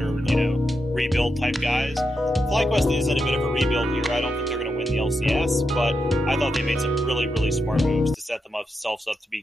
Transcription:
0.00 0.26 A#1 medium
0.00 0.22 D#3 medium
0.00 0.24 B3 medium
0.00 0.25 C#4 medium
0.00 0.27 D#4 medium
0.00 0.25 A#4 medium
0.00 0.28 A#4 medium
0.23 2.72 B2 medium
0.23 2.74 B3 medium
0.28 1.08 B1 medium
0.28 2.75 C#4 medium
0.28 2.76 D#4 medium
0.28 kick medium
0.28 closed hi-hat medium
0.35 1.95 A#4 medium
0.69 closed hi-hat medium
1.12 1.50 F#1 medium
1.12 kick medium
1.12 closed hi-hat soft
1.54 2.34 B1 medium
1.54 finger snap loud
1.54 closed hi-hat medium
1.97 2.15 D#5 soft
1.97 2.16 F#5 medium
1.97 closed hi-hat soft
2.17 2.57 B4 medium
2.17 2.56 D#5 medium
2.35 2.75 C2 medium
2.35 kick medium
2.35 closed hi-hat medium
2.59 2.99 G#4 soft
2.59 2.85 B4 medium
2.75 3.58 C#2 medium
2.75 5.23 B2 medium
2.75 5.24 C#4 medium
2.75 kick medium
2.75 closed hi-hat medium
2.79 5.25 D#4 medium
2.79 5.26 E4 medium
2.84 5.27 F#4 medium
2.84 5.29 B4 medium
3.19 3.60 B3 medium
3.19 3.60 G#4 medium
3.19 closed hi-hat medium
3.61 4.83 B1 medium
3.61 3.82 C#4 medium
3.61 3.82 A#4 medium
3.61 kick medium
3.61 closed hi-hat soft
3.83 4.03 D#4 medium
3.83 4.03 B4 medium
4.04 4.24 E4 medium
4.04 4.23 C#5 medium
4.04 finger snap loud
4.04 closed hi-hat medium
4.24 5.25 F#4 medium
4.24 5.24 D#5 medium
4.47 closed hi-hat soft
4.86 5.26 C2 medium
4.86 closed hi-hat soft
5.23 7.72 C#3 medium
5.23 7.73 C#4 medium
5.28 6.08 C#2 medium
5.28 7.74 D#4 medium
5.28 7.76 E4 medium
5.28 kick medium
5.28 closed hi-hat medium
5.33 7.77 F#4 medium
5.33 5.38 A#4 medium
5.41 7.81 B4 medium
5.69 6.10 B3 medium
5.69 6.10 G#4 medium
5.69 closed hi-hat medium
6.11 6.50 G#1 medium
6.11 6.32 C#4 medium
6.11 6.32 A#4 medium
6.11 kick medium
6.11 closed hi-hat soft
6.33 6.53 D#4 medium
6.33 6.53 B4 medium
6.54 7.34 C#2 medium
6.54 6.74 E4 medium
6.54 6.73 C#5 medium
6.54 finger snap loud
6.54 closed hi-hat medium
6.75 7.75 F#4 medium
6.75 7.75 D#5 medium
6.97 closed hi-hat soft
7.36 7.75 A#1 medium
7.36 kick medium
7.36 closed hi-hat medium
7.73 8.14 D#3 medium
7.73 8.14 B3 medium
7.79 8.14 B1 loud
7.79 8.14 C#4 medium
7.79 8.14 D#4 medium
7.79 kick medium
7.79 closed hi-hat medium
7.85 8.14 A#4 medium

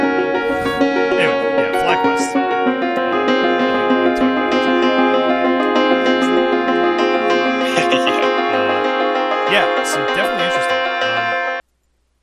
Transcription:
0.00 0.19 C#4 medium
0.00 0.13 C#4 medium
0.00 1.01 D#4 medium
0.00 0.21 F#4 medium
0.00 0.04 A#4 medium
0.00 3.65 A#4 medium
0.00 0.12 A#4 medium
0.00 2.66 C#5 medium
0.00 2.66 F#5 medium
0.18 0.34 C#4 medium
0.18 0.33 F#4 medium
0.34 0.40 F#4 medium
0.34 0.49 A#4 medium
0.49 0.60 C#4 medium
0.49 0.59 C#4 medium
0.65 0.71 C#4 medium
0.65 0.80 C#5 medium
0.80 0.91 C#4 loud
0.80 0.95 C#4 medium
0.96 1.10 F#4 medium
0.96 1.11 A#4 medium
1.11 1.20 C#4 medium
1.11 1.18 F#4 medium
1.26 1.37 C#4 medium
1.26 1.36 C#5 medium
1.42 1.48 C#4 medium
1.42 1.57 C#4 medium
1.57 1.68 C#4 loud
1.57 1.73 A#4 medium
1.73 1.87 F#4 medium
1.73 1.82 F#5 medium
1.88 1.95 F#4 medium
1.88 2.03 A#5 medium
2.04 2.15 C#4 medium
2.04 2.13 A#4 medium
2.19 2.26 C#4 medium
2.19 2.29 A#4 medium
2.35 2.46 C#4 loud
2.35 2.50 F#4 medium
2.50 2.65 F#4 medium
2.50 2.65 A#4 medium
2.65 2.76 C4 medium
2.65 2.81 C4 medium
2.65 7.60 F4 medium
2.81 2.88 C4 medium
2.81 2.96 F4 medium
2.95 3.07 C4 medium
2.95 3.06 C4 medium
2.95 6.12 D#5 medium
3.12 3.26 D#4 medium
3.12 3.27 G#4 medium
3.25 3.43 C4 medium
3.25 3.34 D#4 medium
3.25 5.13 C5 medium
3.38 6.12 G#5 medium
3.43 3.54 C4 medium
3.43 3.58 F4 medium
3.58 3.65 C4 medium
3.58 3.68 C4 medium
3.74 3.85 C4 medium
3.74 3.83 G#4 medium
3.90 4.00 C4 medium
3.90 4.05 C4 medium
4.05 4.12 C4 medium
4.05 4.20 F4 medium
4.21 4.30 C4 medium
4.21 4.31 C4 medium
4.36 4.50 D#4 medium
4.36 4.51 G#4 medium
4.52 4.66 C4 medium
4.52 4.58 D#4 medium
4.67 4.78 C4 medium
4.67 4.82 F4 medium
4.82 4.89 C4 medium
4.82 4.91 C4 medium
4.98 5.09 C4 medium
4.98 5.07 G#4 medium
5.13 8.54 A#3 medium
5.13 5.24 C4 medium
5.13 5.28 C4 medium
5.29 5.35 C4 medium
5.29 5.44 F4 medium
5.38 8.60 G#4 medium
5.44 5.55 C4 medium
5.44 5.53 C4 medium
5.59 5.74 D#4 medium
5.59 5.75 G#4 medium
5.75 5.90 C4 medium
5.75 5.82 D#4 medium
5.90 6.01 C4 medium
5.90 6.06 F4 medium
6.06 6.15 C4 medium
6.06 6.13 C4 medium
6.21 6.32 C4 medium
6.21 6.31 G#4 medium
6.21 11.32 C#6 medium
6.37 6.48 C4 medium
6.37 6.52 C4 medium
6.52 6.59 C4 medium
6.52 6.67 F4 medium
6.68 6.77 C4 medium
6.68 6.79 C4 loud
6.83 6.97 D#4 medium
6.83 6.98 G#4 medium
6.98 7.14 C4 medium
6.98 7.05 D#4 medium
7.14 7.25 C4 medium
7.14 7.29 F4 medium
7.30 7.39 C4 medium
7.30 7.36 C4 medium
7.45 7.56 C4 loud
7.45 7.54 G#4 medium
7.61 7.71 C4 medium
7.61 7.76 C4 medium
7.61 11.06 D#4 medium
7.71 11.32 A#4 medium
7.76 7.83 C4 medium
7.76 7.91 F4 medium
7.91 8.00 C4 medium
7.91 8.02 C4 loud
8.07 8.20 D#4 medium
8.07 8.20 G#4 medium
8.22 8.37 C4 medium
8.22 8.33 C4 medium
8.38 8.45 C4 medium
8.38 8.53 F4 medium
8.53 8.64 C4 loud
8.53 8.63 C4 medium
8.69 8.82 D#4 medium
8.69 8.82 G#4 medium
8.84 8.99 C4 medium
8.84 8.95 C4 medium
9.00 9.06 C4 medium
9.00 9.15 F4 medium
9.15 9.26 C4 loud
9.15 9.24 C4 medium
9.31 9.44 D#4 medium
9.31 9.44 G#4 medium
9.46 9.57 C4 medium
9.46 9.61 C4 medium
9.62 9.68 C4 medium
9.62 9.77 F4 medium
9.77 9.86 C4 medium
9.77 9.88 C4 loud
9.92 10.06 D#4 medium
9.92 10.06 G#4 medium
10.08 10.23 C4 medium
10.08 10.19 C4 medium
10.23 10.30 C4 medium
10.23 10.37 F4 medium
10.39 10.50 C4 medium
10.39 10.54 C4 medium
10.55 10.61 C4 medium
10.55 10.68 F4 medium
10.70 10.85 C4 medium
10.70 10.81 C4 medium
10.85 10.92 C4 medium
10.85 10.98 F4 medium
11.01 11.12 C4 medium
11.01 11.16 C4 medium
11.17 11.23 C4 medium
11.17 11.30 F4 medium
11.32 11.43 C4 medium
11.47 11.54 C4 medium

